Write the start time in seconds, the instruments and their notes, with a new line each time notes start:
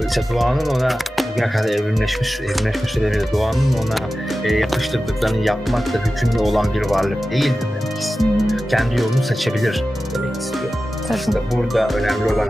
0.02 808-style bass F1, violin section F5, closed hi-hat
0.08 808-style bass F1, cross-stick, closed hi-hat
0.15 closed hi-hat
0.21 808-style bass F1, open hi-hat
0.31 cross-stick
0.41 808-style bass G#1, violin section C5, closed hi-hat
0.60 violin section B4, closed hi-hat
0.65 closed hi-hat
0.70 closed hi-hat
0.75 closed hi-hat
0.79 closed hi-hat
0.89 violin section C5
0.99 closed hi-hat
1.09 violin section D#5
1.18 snare, clap, closed hi-hat
1.38 808-style bass G#2, closed hi-hat
1.57 violin section D#5, closed hi-hat
1.63 closed hi-hat
1.67 closed hi-hat
1.72 closed hi-hat
1.77 closed hi-hat
1.97 808-style bass G1, violin section C5, closed hi-hat
2.16 violin section B4, closed hi-hat
2.26 closed hi-hat
2.35 closed hi-hat
2.45 violin section C5
2.55 808-style bass G1, snare, clap, closed hi-hat
2.65 violin section D5
2.75 snare, clap, closed hi-hat
2.79 closed hi-hat
2.84 closed hi-hat
2.89 closed hi-hat
2.93 808-style bass G1, closed hi-hat
3.14 808-style bass G1, violin section D5, closed hi-hat
3.20 808-style bass G1, cross-stick, closed hi-hat
3.27 closed hi-hat
3.33 808-style bass D2, open hi-hat
3.52 808-style bass C2, grand piano C3, analog synth pad G3 D#4 C5, violin section C5, closed hi-hat, crash
3.72 grand piano D#3, violin section B4, closed hi-hat
3.77 closed hi-hat
3.82 closed hi-hat
3.87 closed hi-hat
3.91 grand piano G3, closed hi-hat
4.01 violin section C5
4.11 grand piano C4, closed hi-hat
4.21 violin section D#5
4.30 grand piano C5, snare, clap, closed hi-hat
4.49 808-style bass C2, grand piano C3, closed hi-hat
4.69 grand piano D#3, violin section D#5, closed hi-hat
4.74 closed hi-hat
4.79 closed hi-hat
4.84 closed hi-hat
4.89 grand piano G3, closed hi-hat
5.08 808-style bass F1, grand piano C3, analog synth pad G#3 F4, violin section C5, closed hi-hat
5.28 grand piano F3, violin section B4, closed hi-hat
5.47 grand piano G#3, closed hi-hat
5.58 violin section C5
5.67 808-style bass F1, grand piano C4, snare, clap, closed hi-hat
5.77 violin section F5, snare
5.86 808-style bass G#2, grand piano C5, snare, clap, closed hi-hat
5.96 808-style bass F1
6.05 808-style bass F1, grand piano C3, closed hi-hat
6.25 808-style bass F1, grand piano F3, violin section F5, closed hi-hat
6.32 808-style bass F1, cross-stick, closed hi-hat
6.38 closed hi-hat
6.44 808-style bass F1, grand piano G#3, open hi-hat
6.54 cross-stick
6.64 808-style bass G#1, grand piano C3, analog synth pad D#4, violin section C5, closed hi-hat
6.84 grand piano D#3, violin section B4, closed hi-hat
6.89 closed hi-hat
6.93 closed hi-hat
6.98 closed hi-hat
7.03 grand piano G#3, closed hi-hat
7.12 violin section C5
7.23 grand piano C4, closed hi-hat
7.32 violin section D#5
7.42 grand piano C5, snare, clap, closed hi-hat
7.61 808-style bass G#2, grand piano C3, closed hi-hat
7.81 grand piano D#3, violin section D#5, closed hi-hat
7.86 closed hi-hat
7.91 closed hi-hat
7.96 closed hi-hat
8.00 grand piano G#3, closed hi-hat
8.20 808-style bass G1, grand piano D3, analog synth pad G3 F4, violin section C5, closed hi-hat
8.39 grand piano F3, violin section B4, closed hi-hat
8.49 closed hi-hat
8.58 grand piano G3, closed hi-hat
8.69 violin section C5
8.78 808-style bass G1, grand piano C4, snare, clap, closed hi-hat
8.89 violin section D5
8.98 grand piano D4, snare, clap, closed hi-hat
9.03 closed hi-hat
9.08 closed hi-hat
9.13 closed hi-hat
9.17 grand piano D3, closed hi-hat
9.37 grand piano F3, violin section D5, closed hi-hat
9.43 cross-stick, closed hi-hat
9.50 closed hi-hat
9.56 grand piano G3, open hi-hat
9.76 808-style bass C2, grand piano C3, analog synth pad G3 D#4, violin section C5, closed hi-hat
9.95 grand piano D#3, violin section B4, closed hi-hat
10.00 closed hi-hat
10.05 closed hi-hat
10.10 closed hi-hat
10.15 grand piano G3, synth bell F6, closed hi-hat
10.25 violin section C5
10.34 grand piano C4, closed hi-hat
10.44 violin section D#5
10.54 grand piano C5, synth bell D#6, snare, clap, closed hi-hat
10.73 808-style bass C2, grand piano C3, synth bell C6, closed hi-hat
10.92 grand piano D#3, violin section D#5, closed hi-hat
10.98 closed hi-hat
11.03 closed hi-hat
11.07 closed hi-hat
11.12 grand piano G3, closed hi-hat
11.32 808-style bass F1, grand piano C3, analog synth pad G#3 F4, violin section C5, closed hi-hat
11.51 grand piano F3, violin section B4, closed hi-hat
11.70 grand piano G#3, synth bell D6, closed hi-hat
11.81 violin section C5
11.90 808-style bass F1, grand piano C4, snare, clap, closed hi-hat
12.00 violin section F5, snare
12.09 808-style bass G#2, grand piano C5, synth bell C6, snare, clap, closed hi-hat
12.19 808-style bass F1
12.29 808-style bass F1, grand piano C3, synth bell D#6, closed hi-hat